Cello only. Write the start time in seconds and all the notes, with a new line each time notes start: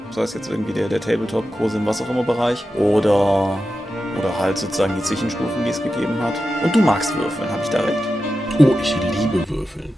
0.04 A#2
0.33 C3
0.61 A#2
1.22 G2
1.38 C3
1.53 F2
2.70 C2
3.86 A#2
5.02 F2
6.20 D#3
7.36 A2
8.50 D2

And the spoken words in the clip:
Sei es jetzt irgendwie der, der Tabletop, Kurse im was auch immer Bereich. Oder, oder halt sozusagen die Zwischenstufen, die es gegeben hat. Und du magst würfeln, habe ich da recht? Oh, ich liebe Würfeln.